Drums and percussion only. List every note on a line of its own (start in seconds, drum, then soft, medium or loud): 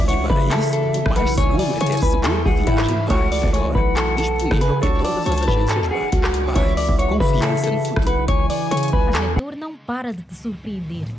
0.09 closed hi-hat medium
0.30 kick medium
0.51 clap loud
0.51 closed hi-hat medium
0.73 closed hi-hat medium
0.94 closed hi-hat medium
1.06 kick loud
1.06 cross-stick loud
1.16 closed hi-hat medium
1.38 kick loud
1.38 closed hi-hat medium
1.59 open hi-hat medium
1.81 closed hi-hat medium
1.86 closed hi-hat medium
1.92 closed hi-hat medium
1.97 closed hi-hat soft
2.02 kick loud
2.24 clap loud
2.24 closed hi-hat medium
2.45 kick loud
2.67 kick loud
2.67 closed hi-hat medium
2.78 cross-stick loud
2.78 clap loud
2.78 closed hi-hat medium
2.89 closed hi-hat medium
3.10 kick loud
3.10 closed hi-hat medium
3.32 open hi-hat medium
3.43 kick loud
3.54 closed hi-hat medium
3.75 kick loud
3.97 clap loud
3.97 closed hi-hat medium
4.18 closed hi-hat medium
4.40 closed hi-hat medium
4.51 kick loud
4.51 cross-stick loud
4.61 closed hi-hat medium
4.83 kick loud
4.83 closed hi-hat medium
5.05 open hi-hat medium
5.26 closed hi-hat medium
5.32 closed hi-hat medium
5.38 closed hi-hat medium
5.43 closed hi-hat medium
5.48 kick medium
5.69 clap loud
5.69 closed hi-hat medium
6.12 kick loud
6.12 closed hi-hat medium
6.24 cross-stick loud
6.24 clap loud
6.34 closed hi-hat medium
6.56 kick loud
6.56 closed hi-hat medium
6.77 open hi-hat medium
6.89 kick loud
6.99 closed hi-hat medium
7.20 kick loud
7.42 clap loud
7.42 closed hi-hat medium
7.64 closed hi-hat medium
7.85 closed hi-hat medium
7.96 kick loud
7.96 cross-stick loud
8.07 closed hi-hat medium
8.28 kick loud
8.28 closed hi-hat medium
8.50 open hi-hat medium
8.71 closed hi-hat medium
8.77 closed hi-hat medium
8.83 closed hi-hat medium
8.88 closed hi-hat soft
8.93 kick loud
9.15 clap loud
9.15 closed hi-hat medium